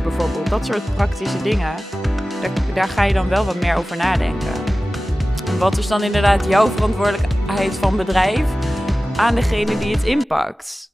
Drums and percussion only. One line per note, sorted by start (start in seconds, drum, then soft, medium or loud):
0.20 open hi-hat loud
0.35 closed hi-hat medium
0.46 kick loud
0.46 snare loud
0.46 closed hi-hat medium
0.73 finger snap medium
0.73 open hi-hat medium
0.87 kick medium
0.87 closed hi-hat medium
0.99 kick loud
0.99 closed hi-hat medium
1.25 open hi-hat loud
1.40 closed hi-hat medium
1.52 kick loud
1.52 snare loud
1.52 closed hi-hat medium
1.78 open hi-hat medium
1.92 closed hi-hat medium
2.04 finger snap medium
2.04 kick loud
2.04 closed hi-hat medium
2.18 finger snap medium
2.31 open hi-hat loud
2.45 closed hi-hat medium
2.56 kick loud
2.56 snare loud
2.56 closed hi-hat medium
2.83 open hi-hat medium
2.98 kick medium
2.98 closed hi-hat medium
3.10 kick loud
3.10 closed hi-hat medium
3.36 open hi-hat loud
3.50 snare soft
3.50 closed hi-hat medium
3.62 kick loud
3.62 snare loud
3.62 closed hi-hat medium
3.77 snare medium
3.89 open hi-hat medium
4.03 snare loud
4.03 closed hi-hat medium
4.15 finger snap medium
4.15 kick loud
4.15 closed hi-hat medium
4.15 high bongo medium
4.15 maracas medium
4.30 maracas soft
4.41 open hi-hat loud
4.41 high conga loud
4.41 maracas loud
4.56 closed hi-hat medium
4.56 high bongo medium
4.56 low conga loud
4.56 maracas soft
4.67 kick loud
4.67 snare loud
4.67 closed hi-hat medium
4.67 maracas medium
4.82 maracas soft
4.94 finger snap medium
4.94 open hi-hat loud
4.94 high conga medium
4.94 low conga medium
4.94 maracas medium
5.08 kick medium
5.08 closed hi-hat medium
5.08 high bongo medium
5.08 maracas soft
5.20 kick loud
5.20 closed hi-hat medium
5.20 maracas soft
5.35 high conga loud
5.35 maracas soft
5.46 open hi-hat loud
5.46 high bongo medium
5.46 maracas medium
5.61 closed hi-hat medium
5.61 low conga medium
5.61 maracas soft
5.73 kick loud
5.73 snare loud
5.73 closed hi-hat medium
5.73 high conga medium
5.73 maracas medium
5.87 maracas soft
5.99 open hi-hat medium
5.99 high bongo medium
5.99 maracas medium
6.14 closed hi-hat medium
6.14 high conga loud
6.14 maracas soft
6.26 finger snap medium
6.26 kick loud
6.26 closed hi-hat medium
6.26 maracas medium
6.40 finger snap medium
6.40 high bongo medium
6.40 maracas soft
6.52 open hi-hat loud
6.52 high conga loud
6.52 maracas medium
6.66 closed hi-hat medium
6.66 low conga loud
6.66 maracas soft
6.78 kick loud
6.78 snare loud
6.78 closed hi-hat medium
6.78 maracas medium
6.93 high bongo medium
6.93 maracas soft
7.05 open hi-hat loud
7.05 high conga medium
7.05 low conga loud
7.05 maracas loud
7.19 kick medium
7.19 closed hi-hat medium
7.19 maracas soft
7.31 kick loud
7.31 closed hi-hat medium
7.31 high bongo medium
7.31 maracas soft
7.45 high conga loud
7.45 maracas soft
7.57 open hi-hat loud
7.57 maracas medium
7.71 snare soft
7.71 closed hi-hat medium
7.71 low conga medium
7.71 maracas soft
7.83 kick loud
7.83 snare loud
7.83 closed hi-hat medium
7.83 high bongo medium
7.83 high conga medium
7.83 maracas medium
7.98 maracas soft
8.09 open hi-hat loud
8.09 maracas loud
8.24 closed hi-hat medium
8.24 high bongo medium
8.24 high conga loud
8.24 maracas soft
8.36 finger snap medium
8.36 kick loud
8.36 closed hi-hat medium
8.36 maracas medium
8.50 maracas soft
8.62 open hi-hat loud
8.62 high conga medium
8.62 maracas loud
8.77 closed hi-hat medium
8.77 high bongo medium
8.77 low conga medium
8.77 maracas soft
8.88 kick loud
8.88 snare loud
8.88 closed hi-hat medium
8.88 maracas soft
9.03 maracas soft
9.15 open hi-hat loud
9.15 high bongo medium
9.15 high conga medium
9.15 low conga loud
9.15 maracas medium
9.29 kick medium
9.29 closed hi-hat medium
9.29 maracas soft
9.41 kick loud
9.41 closed hi-hat medium
9.41 maracas soft
9.57 high conga medium
9.57 maracas soft
9.67 open hi-hat loud
9.67 high bongo soft
9.67 maracas medium
9.81 closed hi-hat medium
9.81 low conga loud
9.81 maracas soft
9.94 kick loud
9.94 snare loud
9.94 closed hi-hat medium
9.94 high conga medium
9.94 maracas soft
10.08 high bongo medium
10.08 maracas soft
10.20 open hi-hat loud
10.20 maracas medium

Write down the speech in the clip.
Bijvoorbeeld dat soort praktische dingen daar ga je dan wel wat meer over nadenken. En wat is dan inderdaad jouw verantwoordelijkheid van bedrijf aan degene die het inpakt?